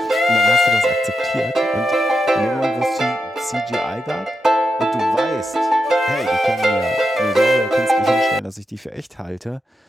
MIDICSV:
0, 0, Header, 1, 3, 480
1, 0, Start_track
1, 0, Tempo, 722892
1, 74, Time_signature, 2, 2, 24, 8
1, 5572, End_track
2, 0, Start_track
2, 0, Title_t, "Quena"
2, 0, Program_c, 0, 77
2, 78, Note_on_c, 0, 77, 92
2, 557, Note_on_c, 0, 76, 80
2, 567, Note_off_c, 0, 77, 0
2, 1036, Note_off_c, 0, 76, 0
2, 1040, Note_on_c, 0, 74, 80
2, 1735, Note_off_c, 0, 74, 0
2, 3879, Note_on_c, 0, 74, 57
2, 3919, Note_on_c, 0, 72, 92
2, 3929, Note_off_c, 0, 74, 0
2, 4156, Note_on_c, 0, 79, 94
2, 4166, Note_off_c, 0, 72, 0
2, 4361, Note_off_c, 0, 79, 0
2, 4365, Note_on_c, 0, 79, 70
2, 4405, Note_on_c, 0, 77, 87
2, 4415, Note_off_c, 0, 79, 0
2, 4515, Note_off_c, 0, 77, 0
2, 4519, Note_on_c, 0, 76, 90
2, 4759, Note_on_c, 0, 74, 89
2, 4769, Note_off_c, 0, 76, 0
2, 4879, Note_off_c, 0, 74, 0
2, 4887, Note_on_c, 0, 72, 93
2, 5106, Note_off_c, 0, 72, 0
2, 5125, Note_on_c, 0, 72, 82
2, 5302, Note_off_c, 0, 72, 0
2, 5333, Note_on_c, 0, 79, 70
2, 5357, Note_on_c, 0, 76, 94
2, 5367, Note_off_c, 0, 79, 0
2, 5572, Note_off_c, 0, 76, 0
2, 5572, End_track
3, 0, Start_track
3, 0, Title_t, "Charango"
3, 0, Program_c, 1, 24
3, 0, Note_on_c, 1, 81, 53
3, 63, Note_on_c, 1, 69, 65
3, 66, Note_on_c, 1, 72, 64
3, 68, Note_off_c, 1, 81, 0
3, 68, Note_on_c, 1, 77, 73
3, 297, Note_off_c, 1, 69, 0
3, 305, Note_on_c, 1, 69, 49
3, 307, Note_off_c, 1, 72, 0
3, 308, Note_off_c, 1, 77, 0
3, 315, Note_on_c, 1, 72, 46
3, 316, Note_on_c, 1, 77, 47
3, 415, Note_off_c, 1, 77, 0
3, 423, Note_on_c, 1, 77, 45
3, 425, Note_off_c, 1, 72, 0
3, 431, Note_off_c, 1, 69, 0
3, 433, Note_on_c, 1, 72, 40
3, 548, Note_off_c, 1, 72, 0
3, 550, Note_off_c, 1, 77, 0
3, 551, Note_on_c, 1, 69, 60
3, 556, Note_on_c, 1, 72, 70
3, 776, Note_off_c, 1, 69, 0
3, 784, Note_off_c, 1, 72, 0
3, 784, Note_on_c, 1, 69, 47
3, 792, Note_on_c, 1, 72, 49
3, 795, Note_on_c, 1, 77, 51
3, 903, Note_off_c, 1, 77, 0
3, 910, Note_off_c, 1, 72, 0
3, 911, Note_off_c, 1, 69, 0
3, 911, Note_on_c, 1, 77, 44
3, 918, Note_on_c, 1, 72, 35
3, 1027, Note_off_c, 1, 72, 0
3, 1030, Note_on_c, 1, 67, 62
3, 1033, Note_on_c, 1, 76, 67
3, 1034, Note_off_c, 1, 77, 0
3, 1035, Note_on_c, 1, 64, 65
3, 1037, Note_on_c, 1, 72, 68
3, 1038, Note_on_c, 1, 79, 70
3, 1266, Note_off_c, 1, 76, 0
3, 1271, Note_off_c, 1, 64, 0
3, 1271, Note_off_c, 1, 72, 0
3, 1273, Note_off_c, 1, 79, 0
3, 1274, Note_on_c, 1, 76, 49
3, 1275, Note_off_c, 1, 67, 0
3, 1279, Note_on_c, 1, 64, 50
3, 1279, Note_on_c, 1, 72, 52
3, 1281, Note_on_c, 1, 79, 53
3, 1384, Note_off_c, 1, 79, 0
3, 1388, Note_off_c, 1, 72, 0
3, 1392, Note_off_c, 1, 64, 0
3, 1392, Note_on_c, 1, 79, 44
3, 1396, Note_on_c, 1, 72, 39
3, 1397, Note_off_c, 1, 76, 0
3, 1400, Note_on_c, 1, 64, 37
3, 1506, Note_off_c, 1, 64, 0
3, 1507, Note_off_c, 1, 72, 0
3, 1507, Note_off_c, 1, 79, 0
3, 1510, Note_on_c, 1, 67, 65
3, 1510, Note_on_c, 1, 76, 74
3, 1514, Note_on_c, 1, 64, 72
3, 1515, Note_on_c, 1, 72, 66
3, 1515, Note_on_c, 1, 79, 75
3, 1734, Note_off_c, 1, 76, 0
3, 1741, Note_off_c, 1, 64, 0
3, 1742, Note_on_c, 1, 76, 50
3, 1743, Note_off_c, 1, 72, 0
3, 1747, Note_off_c, 1, 79, 0
3, 1749, Note_on_c, 1, 64, 53
3, 1751, Note_on_c, 1, 72, 56
3, 1755, Note_on_c, 1, 79, 64
3, 1756, Note_off_c, 1, 67, 0
3, 1860, Note_off_c, 1, 79, 0
3, 1864, Note_off_c, 1, 72, 0
3, 1868, Note_on_c, 1, 79, 47
3, 1870, Note_off_c, 1, 64, 0
3, 1872, Note_off_c, 1, 76, 0
3, 1872, Note_on_c, 1, 72, 42
3, 1878, Note_on_c, 1, 64, 41
3, 1983, Note_off_c, 1, 64, 0
3, 1986, Note_on_c, 1, 69, 78
3, 1988, Note_off_c, 1, 79, 0
3, 1991, Note_on_c, 1, 74, 75
3, 1994, Note_off_c, 1, 72, 0
3, 1997, Note_on_c, 1, 77, 78
3, 2221, Note_off_c, 1, 69, 0
3, 2228, Note_off_c, 1, 74, 0
3, 2229, Note_on_c, 1, 69, 55
3, 2230, Note_off_c, 1, 77, 0
3, 2236, Note_on_c, 1, 74, 53
3, 2238, Note_on_c, 1, 77, 61
3, 2343, Note_off_c, 1, 77, 0
3, 2351, Note_on_c, 1, 77, 52
3, 2356, Note_off_c, 1, 69, 0
3, 2357, Note_off_c, 1, 74, 0
3, 2365, Note_on_c, 1, 74, 47
3, 2471, Note_off_c, 1, 74, 0
3, 2474, Note_off_c, 1, 77, 0
3, 2475, Note_on_c, 1, 69, 69
3, 2479, Note_on_c, 1, 74, 80
3, 2482, Note_on_c, 1, 77, 89
3, 2705, Note_off_c, 1, 69, 0
3, 2708, Note_off_c, 1, 74, 0
3, 2713, Note_off_c, 1, 77, 0
3, 2713, Note_on_c, 1, 69, 47
3, 2716, Note_on_c, 1, 74, 55
3, 2721, Note_on_c, 1, 77, 56
3, 2822, Note_off_c, 1, 77, 0
3, 2830, Note_on_c, 1, 77, 49
3, 2831, Note_off_c, 1, 74, 0
3, 2838, Note_off_c, 1, 69, 0
3, 2839, Note_on_c, 1, 74, 38
3, 2949, Note_off_c, 1, 74, 0
3, 2952, Note_on_c, 1, 72, 73
3, 2953, Note_off_c, 1, 77, 0
3, 2954, Note_on_c, 1, 64, 72
3, 2955, Note_on_c, 1, 69, 71
3, 2956, Note_on_c, 1, 76, 80
3, 2956, Note_on_c, 1, 81, 80
3, 3183, Note_off_c, 1, 64, 0
3, 3183, Note_off_c, 1, 76, 0
3, 3188, Note_off_c, 1, 69, 0
3, 3189, Note_off_c, 1, 81, 0
3, 3191, Note_on_c, 1, 64, 53
3, 3191, Note_on_c, 1, 76, 56
3, 3196, Note_on_c, 1, 69, 50
3, 3197, Note_on_c, 1, 81, 62
3, 3198, Note_off_c, 1, 72, 0
3, 3308, Note_off_c, 1, 81, 0
3, 3313, Note_off_c, 1, 76, 0
3, 3314, Note_off_c, 1, 69, 0
3, 3316, Note_on_c, 1, 81, 54
3, 3318, Note_off_c, 1, 64, 0
3, 3322, Note_on_c, 1, 69, 46
3, 3329, Note_on_c, 1, 64, 45
3, 3431, Note_off_c, 1, 64, 0
3, 3433, Note_off_c, 1, 69, 0
3, 3434, Note_on_c, 1, 72, 70
3, 3435, Note_off_c, 1, 81, 0
3, 3437, Note_on_c, 1, 76, 70
3, 3439, Note_on_c, 1, 64, 68
3, 3441, Note_on_c, 1, 69, 73
3, 3443, Note_on_c, 1, 81, 76
3, 3670, Note_off_c, 1, 76, 0
3, 3678, Note_off_c, 1, 64, 0
3, 3678, Note_on_c, 1, 76, 52
3, 3679, Note_off_c, 1, 72, 0
3, 3682, Note_off_c, 1, 69, 0
3, 3684, Note_off_c, 1, 81, 0
3, 3686, Note_on_c, 1, 64, 56
3, 3690, Note_on_c, 1, 69, 52
3, 3691, Note_on_c, 1, 81, 56
3, 3787, Note_off_c, 1, 81, 0
3, 3792, Note_off_c, 1, 69, 0
3, 3792, Note_off_c, 1, 76, 0
3, 3795, Note_on_c, 1, 81, 44
3, 3799, Note_off_c, 1, 64, 0
3, 3800, Note_on_c, 1, 69, 43
3, 3807, Note_on_c, 1, 64, 37
3, 3910, Note_off_c, 1, 69, 0
3, 3915, Note_off_c, 1, 64, 0
3, 3918, Note_on_c, 1, 69, 70
3, 3919, Note_off_c, 1, 81, 0
3, 3921, Note_on_c, 1, 72, 73
3, 3923, Note_on_c, 1, 77, 77
3, 4150, Note_off_c, 1, 69, 0
3, 4155, Note_off_c, 1, 72, 0
3, 4158, Note_off_c, 1, 77, 0
3, 4158, Note_on_c, 1, 69, 52
3, 4163, Note_on_c, 1, 72, 54
3, 4166, Note_on_c, 1, 77, 56
3, 4268, Note_off_c, 1, 77, 0
3, 4275, Note_off_c, 1, 72, 0
3, 4276, Note_on_c, 1, 77, 50
3, 4280, Note_off_c, 1, 69, 0
3, 4283, Note_on_c, 1, 72, 45
3, 4398, Note_off_c, 1, 72, 0
3, 4399, Note_off_c, 1, 77, 0
3, 4400, Note_on_c, 1, 69, 67
3, 4406, Note_on_c, 1, 72, 76
3, 4406, Note_on_c, 1, 77, 82
3, 4626, Note_off_c, 1, 69, 0
3, 4632, Note_off_c, 1, 72, 0
3, 4634, Note_on_c, 1, 69, 53
3, 4639, Note_off_c, 1, 77, 0
3, 4640, Note_on_c, 1, 72, 54
3, 4646, Note_on_c, 1, 77, 60
3, 4749, Note_off_c, 1, 77, 0
3, 4757, Note_off_c, 1, 69, 0
3, 4757, Note_on_c, 1, 77, 48
3, 4760, Note_off_c, 1, 72, 0
3, 4769, Note_on_c, 1, 72, 40
3, 4878, Note_off_c, 1, 77, 0
3, 4879, Note_off_c, 1, 72, 0
3, 4881, Note_on_c, 1, 67, 72
3, 4885, Note_on_c, 1, 76, 71
3, 4888, Note_on_c, 1, 64, 78
3, 4888, Note_on_c, 1, 72, 77
3, 4891, Note_on_c, 1, 79, 74
3, 5110, Note_off_c, 1, 76, 0
3, 5113, Note_off_c, 1, 64, 0
3, 5118, Note_on_c, 1, 76, 55
3, 5120, Note_off_c, 1, 67, 0
3, 5120, Note_off_c, 1, 72, 0
3, 5121, Note_off_c, 1, 79, 0
3, 5121, Note_on_c, 1, 64, 54
3, 5128, Note_on_c, 1, 72, 59
3, 5129, Note_on_c, 1, 79, 62
3, 5234, Note_off_c, 1, 79, 0
3, 5238, Note_off_c, 1, 76, 0
3, 5239, Note_off_c, 1, 64, 0
3, 5239, Note_off_c, 1, 72, 0
3, 5242, Note_on_c, 1, 79, 54
3, 5247, Note_on_c, 1, 72, 50
3, 5252, Note_on_c, 1, 64, 46
3, 5351, Note_off_c, 1, 64, 0
3, 5354, Note_off_c, 1, 79, 0
3, 5355, Note_off_c, 1, 72, 0
3, 5356, Note_on_c, 1, 67, 74
3, 5357, Note_on_c, 1, 76, 73
3, 5359, Note_on_c, 1, 64, 77
3, 5362, Note_on_c, 1, 79, 74
3, 5363, Note_on_c, 1, 72, 70
3, 5572, Note_off_c, 1, 64, 0
3, 5572, Note_off_c, 1, 67, 0
3, 5572, Note_off_c, 1, 72, 0
3, 5572, Note_off_c, 1, 76, 0
3, 5572, Note_off_c, 1, 79, 0
3, 5572, End_track
0, 0, End_of_file